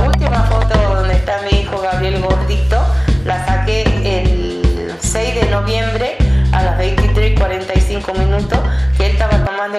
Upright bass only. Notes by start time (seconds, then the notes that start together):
Already playing: C2
0.36 G1
0.75 G1
1.53 A#1
1.92 C2
2.17 A#1
2.31 C2
3.09 F1
3.48 G1
3.87 G#1
5.04 A#1
5.43 G#1
6.21 C2
6.60 G1
6.99 G1
7.76 A#1
8.16 C2
8.41 A#1
8.55 C2
9.32 F1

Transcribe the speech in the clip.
última foto donde está mi hijo Gabriel Gordito la saqué el 6 de noviembre a las 23.45 minutos, que él estaba tomando